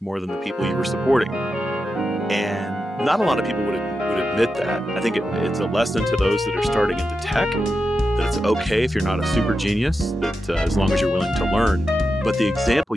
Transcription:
0.28 saxophone section F3 A#3 C#4 G#4
0.49 saxophone section A#3 F4 G#4 C5
0.59 grand piano F#2 C3 C#3 F3 G#3 A#3, trumpet section G#4 A#4 F5 G#5 C6
1.27 trumpet section A#4 D#5 F5
1.32 saxophone section C4 F4 G#4 D#5
1.52 saxophone section A#3 F4 G#4 C#5
1.84 saxophone section A#3 F4 G#4 C5
1.94 grand piano G#2 D#3 F#3 A#3 C4, saxophone section C4 D#4 A#4, trumpet section G#4 A#4 C5 F#5
1.98 saxophone section F#3
2.19 saxophone section F#3 C4 D#4 G#4
2.49 trumpet section A#4 F5
2.98 saxophone section F#3 C4 D#4 G#4
3.20 saxophone section G#3 D#4 F4 C5
3.29 grand piano C#2 C#3 F3 C4 D#4, trumpet section F4 C5 D#5 F5
3.99 saxophone section C4 F4 G#4 D#5
4.19 saxophone section C4 F4 G#4 D#5
4.53 saxophone section G#3 D#4 F4 C#5
4.59 grand piano C2 C3, trumpet section C5
4.63 grand piano F#3, saxophone section A#3 D#4 F#4 C5, trumpet section F#4 A#4 D#5
4.67 grand piano A#3 D#4
4.87 saxophone section F#3 C4 D#4 A#4
5.10 saxophone section G#4
5.21 saxophone section F#3 C4 D#4 A4
5.27 grand piano F2 C3, trumpet section F#4 D#5 F5
5.32 grand piano F#3 A3, trumpet section A4
5.38 grand piano D#4
5.67 grand piano F4
5.84 grand piano F#4
5.97 upright bass A#1, saxophone section C5, kick, ride
6.18 kick, ride
6.23 saxophone section A#4
6.30 hi-hat pedal
6.57 saxophone section G#4
6.64 upright bass F1, trumpet section G#4 A#4 C#5 F5, kick, ride
6.92 saxophone section F4
6.98 upright bass D#2, hi-hat pedal, ride
7.19 ride
7.25 saxophone section G#4
7.31 upright bass F1, kick, ride
7.38 saxophone section A#4
7.54 grand piano G#3 C4 D#4 G4
7.58 saxophone section G#4
7.66 hi-hat pedal, ride
7.99 upright bass A#1, kick, ride
8.20 trumpet section G#4 A#4 D5 F5
8.33 upright bass E2, grand piano G#3 C4 D4 G#4, hi-hat pedal, ride
8.54 trumpet section F#4 A#4 C#5 F5
8.66 upright bass D#2, kick, ride
8.99 grand piano F#3 A#3 C#4 F4, hi-hat pedal, ride
9.21 trumpet section F#4 A#4 C#5 D#5
9.33 upright bass A#1, grand piano F#3 A#3 C#4 D#4, kick, ride
9.67 hi-hat pedal, ride
9.87 upright bass D2
9.99 upright bass G1, grand piano G3 A#3 C#4 F4, kick, ride
10.22 trumpet section G4 A#4 C#5 F5
10.33 hi-hat pedal, ride
10.54 upright bass G1, trumpet section G#4 A#4 D#5 E5
10.66 upright bass F#1, grand piano G#3 A#3 D#4 E4, kick, ride
10.88 saxophone section C#5, snare, ride
11.00 upright bass C2, hi-hat pedal
11.20 saxophone section F5, snare, ride
11.33 upright bass F1, grand piano G#3 C4 D#4 F4, trumpet section G#4 C5 D#5 F5, kick, ride
11.66 upright bass D#2, hi-hat pedal, ride
11.88 saxophone section D#5, ride
11.99 upright bass C2, kick, ride
12.22 saxophone section C5
12.33 hi-hat pedal, ride
12.55 trumpet section A4 C#5 D#5 F5, saxophone section C#5, ride
12.67 upright bass F2, kick, ride

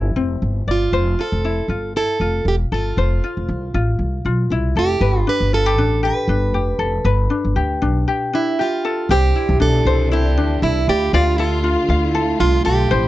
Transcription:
Already playing: upright bass G1, ukulele C4 E4 G4 D5, steel-string acoustic guitar G4
0.16 upright bass F1, ukulele C4
0.42 upright bass G1
0.67 upright bass G1, steel-string acoustic guitar F4, ukulele D5
0.92 upright bass F1, ukulele C5
1.19 ukulele F4, steel-string acoustic guitar A4
1.32 upright bass F1
1.45 ukulele E4
1.68 upright bass G1, ukulele F4
1.96 ukulele E4, steel-string acoustic guitar A4
2.20 upright bass F1, ukulele F4
2.45 upright bass E1, steel-string acoustic guitar G4
2.72 upright bass G1, steel-string acoustic guitar F4, ukulele A4
2.97 upright bass F1, ukulele C5
3.24 ukulele F4
3.37 upright bass F1
3.48 upright bass C2
3.74 upright bass A1, ukulele F4
3.99 upright bass C2
4.25 upright bass B1, ukulele F4
4.50 upright bass C2, ukulele E4
4.76 upright bass F1, steel-string acoustic guitar G4, ukulele A4
5.01 upright bass G1, ukulele B4
5.27 ukulele D4, steel-string acoustic guitar B4
5.40 upright bass G1
5.53 ukulele F4, steel-string acoustic guitar A4
5.66 ukulele G4
5.77 upright bass A1, ukulele D4
6.03 ukulele G4, steel-string acoustic guitar B4
6.28 upright bass G1, ukulele D4
6.53 upright bass F1, ukulele G4
6.79 upright bass F1, ukulele A4
7.05 upright bass G1, ukulele B4
7.30 ukulele D4
7.45 upright bass G1
7.56 upright bass D2, ukulele G4
7.82 upright bass B1, ukulele D4
8.08 ukulele G4
8.33 ukulele D4, steel-string acoustic guitar E4
8.59 steel-string acoustic guitar F4, ukulele G4
8.85 ukulele A4
9.09 upright bass C2, string section E3 C4 D4, ukulele G4 C5, steel-string acoustic guitar G4
9.36 ukulele E4
9.49 upright bass C2
9.60 upright bass B1, ukulele D4, steel-string acoustic guitar A4
9.85 upright bass C2, ukulele C5
10.12 ukulele E4, steel-string acoustic guitar G4
10.37 upright bass D2, ukulele D4
10.62 upright bass C2, ukulele E4, steel-string acoustic guitar E4
10.87 upright bass D2, string section D3 A3 F4, steel-string acoustic guitar G4, ukulele D5
11.13 upright bass D2, steel-string acoustic guitar F4, ukulele D5 F5
11.38 steel-string acoustic guitar F4, ukulele A4
11.64 ukulele F4
11.89 upright bass D2, ukulele F5
12.03 steel-string acoustic guitar E4
12.15 ukulele A4
12.40 upright bass C2, ukulele F4, steel-string acoustic guitar F4
12.65 upright bass B1, steel-string acoustic guitar G4, ukulele A4
12.91 upright bass A1, string section C4 E4, ukulele C5

